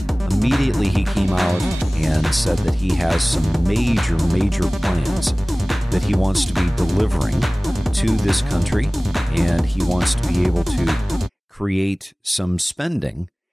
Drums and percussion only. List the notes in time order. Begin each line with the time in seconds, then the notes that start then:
0.09 kick, closed hi-hat, mid tom
0.20 open hi-hat
0.31 open hi-hat, mid tom
0.42 closed hi-hat
0.52 kick, clap, closed hi-hat, mid tom
0.63 closed hi-hat
0.74 open hi-hat, mid tom
0.85 closed hi-hat
0.95 kick, closed hi-hat, mid tom
1.06 clap, closed hi-hat
1.17 kick, open hi-hat, mid tom
1.28 closed hi-hat
1.38 clap, closed hi-hat, mid tom
1.49 closed hi-hat
1.60 open hi-hat, mid tom
1.71 closed hi-hat
1.82 kick, closed hi-hat, mid tom, crash, ride
1.93 closed hi-hat
2.03 open hi-hat, mid tom, ride
2.14 closed hi-hat
2.25 kick, clap, closed hi-hat, mid tom, ride
2.36 closed hi-hat
2.46 open hi-hat, mid tom, ride
2.58 closed hi-hat
2.68 kick, closed hi-hat, mid tom, ride
2.79 open hi-hat
2.90 open hi-hat, mid tom, ride
3.01 closed hi-hat
3.11 kick, clap, closed hi-hat, mid tom, ride
3.22 closed hi-hat
3.33 open hi-hat, mid tom, ride
3.44 closed hi-hat
3.54 kick, closed hi-hat, mid tom, ride
3.65 open hi-hat
3.76 open hi-hat, mid tom, ride
3.87 closed hi-hat
3.98 kick, clap, closed hi-hat, mid tom, ride
4.09 closed hi-hat
4.19 open hi-hat, mid tom, ride
4.30 closed hi-hat
4.41 kick, closed hi-hat, mid tom, ride
4.52 closed hi-hat
4.62 open hi-hat, mid tom, ride
4.73 closed hi-hat
4.84 kick, clap, closed hi-hat, mid tom, ride
4.95 closed hi-hat
5.05 open hi-hat, mid tom, ride
5.17 closed hi-hat
5.27 kick, closed hi-hat, mid tom, ride
5.38 closed hi-hat
5.49 open hi-hat, mid tom, ride
5.60 closed hi-hat
5.70 kick, clap, closed hi-hat, mid tom, ride
5.81 closed hi-hat
5.92 open hi-hat, mid tom, ride
6.03 closed hi-hat
6.13 kick, closed hi-hat, mid tom, ride
6.24 open hi-hat
6.35 open hi-hat, mid tom, ride
6.46 closed hi-hat
6.56 kick, clap, closed hi-hat, mid tom, ride
6.68 closed hi-hat
6.78 open hi-hat, mid tom, ride
6.89 closed hi-hat
7.00 kick, closed hi-hat, mid tom, ride
7.11 open hi-hat
7.21 open hi-hat, mid tom, ride
7.32 closed hi-hat
7.43 kick, clap, closed hi-hat, mid tom, ride
7.54 closed hi-hat
7.64 open hi-hat, mid tom, ride
7.75 closed hi-hat
7.86 kick, closed hi-hat, mid tom, ride
7.97 closed hi-hat
8.08 open hi-hat, mid tom, ride
8.19 closed hi-hat
8.29 kick, clap, closed hi-hat, mid tom, ride
8.40 closed hi-hat
8.51 open hi-hat, mid tom, ride
8.62 closed hi-hat
8.72 kick, closed hi-hat, mid tom, ride
8.83 closed hi-hat
8.94 open hi-hat, mid tom, ride
9.05 closed hi-hat
9.15 kick, clap, closed hi-hat, mid tom, ride
9.27 closed hi-hat
9.37 open hi-hat, mid tom, ride
9.48 closed hi-hat
9.59 kick, closed hi-hat, mid tom, ride
9.70 open hi-hat
9.80 open hi-hat, mid tom, ride
9.91 closed hi-hat
10.02 kick, clap, closed hi-hat, mid tom, ride
10.13 closed hi-hat
10.23 open hi-hat, mid tom, ride
10.34 closed hi-hat
10.45 kick, closed hi-hat, mid tom, ride
10.56 open hi-hat
10.67 open hi-hat, mid tom, ride
10.78 closed hi-hat
10.88 kick, clap, closed hi-hat, mid tom, ride
10.99 closed hi-hat
11.10 open hi-hat, mid tom, ride
11.21 closed hi-hat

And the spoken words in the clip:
immediately he came out and said that he has some major, major plans that he wants to be delivering to this country. And he wants to be able to create some spending